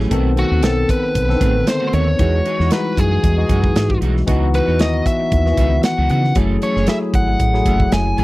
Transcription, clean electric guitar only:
0.00 0.10 E3 soft
0.00 0.11 C#4 medium
0.00 0.12 G#4 medium
0.10 0.30 D#3 medium
0.10 0.30 A3 medium
0.10 0.30 C4 medium
0.10 0.31 F#4 medium
0.36 0.51 D#3 medium
0.36 0.51 A3 medium
0.36 0.50 C4 medium
0.36 0.49 F#4 medium
0.51 0.62 D#3 soft
0.51 0.62 A3 soft
0.51 0.63 C4 medium
0.51 0.63 F#4 medium
0.63 muted clean electric guitar stroke soft
0.77 muted clean electric guitar stroke soft
1.03 muted clean electric guitar stroke soft
1.29 muted clean electric guitar stroke soft
1.40 1.60 D#3 medium
1.40 1.54 A3 medium
1.40 1.54 C4 medium
1.40 1.54 G#4 medium
1.54 muted clean electric guitar stroke soft
1.66 muted clean electric guitar stroke soft
1.80 1.91 D#3 medium
1.80 1.92 A3 medium
1.80 1.92 C4 medium
1.80 1.93 F#4 medium
1.92 2.08 D#3 medium
1.92 2.07 A3 medium
1.92 2.06 C4 medium
1.92 2.06 F#4 medium
2.07 muted clean electric guitar stroke soft
2.19 2.38 E3 medium
2.19 2.39 G#3 medium
2.19 2.39 D#4 medium
2.19 2.39 G#4 medium
2.45 2.60 E3 soft
2.45 2.59 G#3 medium
2.45 2.59 D#4 medium
2.45 2.59 G#4 medium
2.60 2.70 E3 soft
2.60 2.71 G#3 soft
2.60 2.71 D#4 soft
2.60 2.71 F#4 soft
2.71 muted clean electric guitar stroke soft
2.85 muted clean electric guitar stroke soft
3.11 muted clean electric guitar stroke soft
3.38 muted clean electric guitar stroke soft
3.49 3.68 E3 medium
3.49 3.63 G#3 medium
3.49 3.63 D#4 medium
3.49 3.62 F#4 medium
3.63 muted clean electric guitar stroke soft
3.89 muted clean electric guitar stroke soft
4.01 4.21 E3 medium
4.01 4.15 G#3 medium
4.01 4.15 D#4 medium
4.01 4.14 F#4 medium
4.16 muted clean electric guitar stroke soft
4.27 4.47 E3 medium
4.27 4.47 B3 medium
4.27 4.47 D#4 medium
4.27 4.47 F#4 medium
4.54 4.68 E3 soft
4.54 4.67 B3 medium
4.54 4.67 D#4 medium
4.54 4.66 F#4 medium
4.67 4.78 E3 soft
4.67 4.79 B3 medium
4.67 4.79 D#4 medium
4.67 4.79 F#4 medium
4.80 muted clean electric guitar stroke soft
4.94 muted clean electric guitar stroke soft
5.20 muted clean electric guitar stroke medium
5.46 muted clean electric guitar stroke soft
5.58 5.77 E3 medium
5.58 5.72 B3 medium
5.58 5.71 D#4 medium
5.58 5.71 G#4 medium
5.72 muted clean electric guitar stroke soft
5.84 muted clean electric guitar stroke soft
5.97 6.08 E3 medium
5.97 6.09 B3 medium
5.97 6.09 D#4 medium
5.97 6.10 F#4 medium
6.09 6.25 E3 medium
6.09 6.23 B3 medium
6.09 6.23 D#4 medium
6.09 6.22 F#4 medium
6.23 muted clean electric guitar stroke soft
6.36 6.55 E3 medium
6.36 6.55 A3 medium
6.36 6.55 C#4 medium
6.36 6.56 A4 medium
6.61 6.76 E3 medium
6.61 6.75 A3 medium
6.61 6.75 C#4 medium
6.61 6.75 A4 medium
6.75 6.86 E3 soft
6.75 6.87 A3 soft
6.75 6.87 C#4 soft
6.75 6.88 G#4 medium
7.02 muted clean electric guitar stroke soft
7.28 muted clean electric guitar stroke soft
7.54 muted clean electric guitar stroke soft
7.66 7.85 E3 medium
7.66 7.80 A3 medium
7.66 7.79 C#4 medium
7.66 7.79 G#4 medium
7.80 muted clean electric guitar stroke soft
8.06 muted clean electric guitar stroke soft
8.17 8.23 E3 medium
8.17 8.23 A3 medium
8.17 8.23 C#4 medium
8.17 8.23 G#4 medium

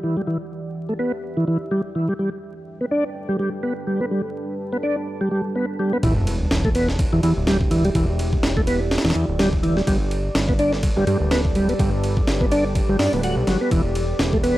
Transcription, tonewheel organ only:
0.03 0.16 E3 medium
0.17 0.22 G3 loud
0.27 0.37 E3 medium
0.89 0.94 A3 medium
0.99 1.12 B3 medium
1.37 1.45 E3 medium
1.48 1.58 E3 medium
1.71 1.81 G3 loud
1.95 2.08 E3 medium
2.09 2.14 G3 loud
2.19 2.29 G3 medium
2.81 2.86 B3 medium
2.91 3.04 D4 medium
3.29 3.37 G3 loud
3.39 3.49 G3 medium
3.63 3.73 B3 medium
3.87 4.00 G3 medium
4.01 4.05 B3 medium
4.11 4.21 G3 medium
4.72 4.77 B3 medium
4.83 4.96 D4 medium
5.21 5.29 G3 medium
5.31 5.41 G3 medium
5.55 5.66 B3 medium
5.79 5.92 G3 medium
5.93 5.98 B3 medium
6.04 6.14 E3 medium
6.65 6.70 A3 medium
6.75 6.88 B3 loud
7.13 7.21 E3 loud
7.23 7.33 E3 loud
7.47 7.57 G3 loud
7.71 7.84 E3 medium
7.85 7.90 G3 loud
7.95 8.05 E3 medium
8.57 8.62 A3 medium
8.67 8.80 B3 loud
9.05 9.13 E3 loud
9.15 9.25 E3 loud
9.39 9.49 G3 loud
9.63 9.76 E3 medium
9.77 9.82 G3 loud
9.87 9.97 G3 medium
10.49 10.53 B3 medium
10.59 10.72 D4 medium
10.97 11.05 G3 loud
11.07 11.17 G3 loud
11.31 11.41 B3 loud
11.55 11.68 G3 medium
11.69 11.74 B3 loud
11.80 11.90 G3 medium
12.41 12.46 B3 medium
12.52 12.64 D4 medium
12.89 12.97 G3 loud
13.00 13.12 D4 loud
13.14 13.21 B3 medium
13.24 13.36 F#4 medium
13.48 13.58 F#3 medium
13.61 13.70 B3 loud
13.71 13.82 E3 medium
14.33 14.38 A3 medium
14.43 14.56 B3 loud

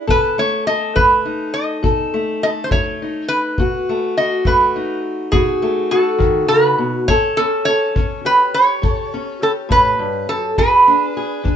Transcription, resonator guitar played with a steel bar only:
0.10 0.36 B4 medium
0.39 0.67 C#5 medium
0.67 0.97 D#5 loud
0.96 1.56 B4 medium
1.54 2.42 D#5 medium
2.43 2.49 D#5 medium
2.64 2.71 C5 medium
2.72 3.28 C#5 medium
3.28 4.19 B4 medium
4.17 4.47 D#5 medium
4.47 5.00 B4 medium
5.32 5.91 G#4 medium
5.91 6.45 A4 medium
6.48 7.08 B4 loud
7.08 7.38 C#5 loud
7.37 7.67 A4 medium
7.65 8.20 C#5 loud
8.26 8.55 B4 loud
8.54 9.44 C#5 medium
9.43 9.51 A4 medium
9.72 10.31 B4 loud
10.29 10.56 A4 medium
10.58 11.55 B4 medium

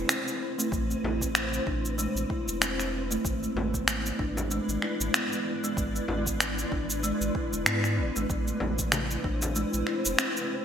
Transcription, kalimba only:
0.09 0.57 C4 medium
0.58 0.71 A3 loud
0.90 1.03 A3 medium
1.21 1.65 C4 medium
1.67 1.77 D4 medium
1.98 2.15 G#3 medium
2.30 2.47 E4 medium
2.61 3.09 C4 loud
3.11 3.24 A3 loud
3.43 3.56 G#3 medium
3.74 4.18 B3 medium
4.19 4.29 D4 medium
4.51 4.68 G#3 loud
4.83 5.00 E4 medium
5.14 5.62 B3 medium
5.64 5.77 G#3 loud
5.95 6.08 G#3 medium
6.27 6.71 B3 medium
6.72 6.82 D4 medium
7.03 7.21 G#3 medium
7.35 7.52 E4 medium
7.66 8.14 B3 loud
8.16 8.29 G#3 loud
8.48 8.61 A3 medium
8.79 8.87 E3 medium
9.24 9.35 D4 medium
9.56 9.73 G#3 loud
9.87 10.05 E4 medium
10.19 10.64 C4 loud

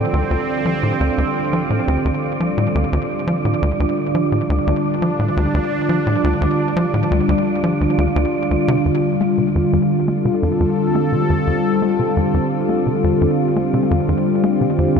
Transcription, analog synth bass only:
0.13 0.23 D2 loud
0.31 0.37 D2 medium
0.66 0.75 F3 medium
0.83 0.93 A2 medium
1.00 1.10 D2 loud
1.18 1.24 D2 loud
1.53 1.63 F3 medium
1.70 1.80 A2 medium
1.88 1.98 D2 loud
2.05 2.11 D2 loud
2.40 2.50 F3 medium
2.58 2.67 A2 medium
2.75 2.85 D2 loud
2.93 2.98 D2 loud
3.27 3.37 F3 medium
3.45 3.55 A2 medium
3.62 3.72 D2 loud
3.80 3.86 D2 medium
4.15 4.24 F3 medium
4.32 4.42 A2 medium
4.50 4.59 D2 loud
4.67 4.73 D2 loud
5.02 5.12 F3 medium
5.19 5.29 A2 medium
5.37 5.47 D2 loud
5.54 5.60 D2 loud
5.89 5.99 F3 medium
6.07 6.16 A2 medium
6.24 6.34 D2 loud
6.41 6.47 D2 loud
6.77 6.86 F3 medium
6.94 7.04 A2 medium
7.11 7.21 D2 loud
7.29 7.34 D2 loud
7.64 7.73 F3 medium
7.81 7.87 D2 medium
7.98 8.08 D2 loud
8.16 8.26 D2 loud
8.51 8.57 D2 medium
8.68 8.78 C3 medium
8.86 8.91 F2 loud
9.21 9.30 A3 medium
9.38 9.48 C3 medium
9.56 9.65 F2 loud
9.73 9.79 F2 loud
10.08 10.18 A3 medium
10.25 10.35 C3 medium
10.43 10.52 F2 medium
10.60 10.66 F2 loud
10.95 11.05 A3 medium
11.13 11.22 C3 medium
11.30 11.40 F2 loud
11.47 11.53 F2 medium
11.82 11.92 A3 medium
11.99 12.09 C3 medium
12.17 12.27 F2 loud
12.34 12.40 F2 loud
12.69 12.79 A3 medium
12.87 12.96 C3 medium
13.04 13.14 F2 loud
13.21 13.27 F2 loud
13.56 13.66 A3 medium
13.74 13.84 C3 medium
13.91 14.01 F2 loud
14.09 14.15 F2 loud
14.44 14.53 A3 medium
14.61 14.71 C3 medium
14.78 14.88 F2 loud
14.96 15.00 F2 loud

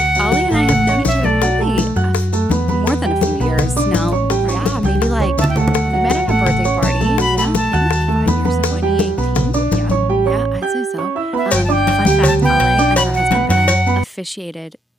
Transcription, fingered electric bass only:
0.00 0.45 D2 medium
0.51 1.02 A1 medium
1.05 1.90 B1 medium
1.96 2.46 F#2 medium
2.50 3.34 E2 medium
3.40 3.90 B1 medium
3.94 4.78 A1 medium
4.84 5.34 C#2 loud
5.38 6.23 D2 medium
6.28 6.79 A1 medium
6.82 7.67 B1 medium
7.74 8.24 D#2 medium
8.27 9.12 E2 medium
9.18 9.68 B1 loud
9.71 10.56 A1 medium
11.52 12.02 G1 medium
12.06 12.56 D2 loud
12.60 13.44 B1 medium
13.49 14.00 F#2 loud

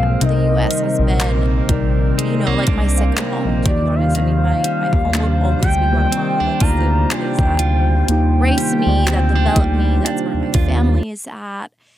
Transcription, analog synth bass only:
0.00 0.16 B1 medium
0.21 0.65 C2 loud
0.99 1.61 A#1 loud
1.69 2.12 A#1 loud
2.47 2.55 C2 soft
2.68 3.11 C2 loud
3.45 3.63 A#1 medium
3.66 4.53 D#2 loud
4.93 5.54 D#2 loud
5.63 6.06 D2 loud
6.40 6.48 D2 soft
6.61 7.04 D2 loud
7.39 7.57 D#2 medium
7.59 8.03 D2 medium
8.08 8.52 D#2 loud
8.86 9.48 D2 loud
9.56 9.99 D2 loud
10.34 10.42 D#2 soft
10.55 10.98 D#2 loud

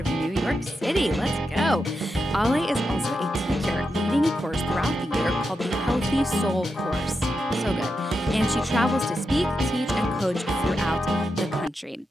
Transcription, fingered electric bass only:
0.06 0.19 A#1 medium
0.20 muted fingered electric bass stroke soft
0.36 0.62 A#2 medium
1.11 1.24 D2 medium
1.26 1.52 F1 medium
1.56 1.82 F2 medium
2.15 2.41 F1 medium
2.45 2.58 A#1 medium
2.61 muted fingered electric bass stroke soft
2.75 3.01 A#2 medium
3.50 3.62 D2 medium
3.63 3.89 F1 medium
3.94 4.20 F2 medium
4.54 4.80 F1 medium
4.84 4.97 A#1 medium
4.98 muted fingered electric bass stroke soft
5.14 5.40 A#2 medium
5.88 6.01 D2 medium
6.02 6.28 F1 loud
6.33 6.59 F2 medium
6.93 7.18 F1 loud
7.23 7.36 A#1 medium
7.37 muted fingered electric bass stroke soft
7.50 7.77 A#2 medium
8.27 8.39 D2 medium
8.41 8.67 F1 medium
8.71 8.97 F2 medium
9.30 9.56 F1 loud
9.61 9.73 A#1 medium
9.74 muted fingered electric bass stroke soft
9.89 10.15 A#2 medium
10.64 10.77 D2 medium
10.78 11.04 F1 loud
11.08 11.34 F2 medium

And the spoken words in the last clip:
of New York City. Let's go. Ale is also a teacher, leading a course throughout the year called the Healthy Soul Course. So good. And she travels to speak, teach, and coach throughout the country.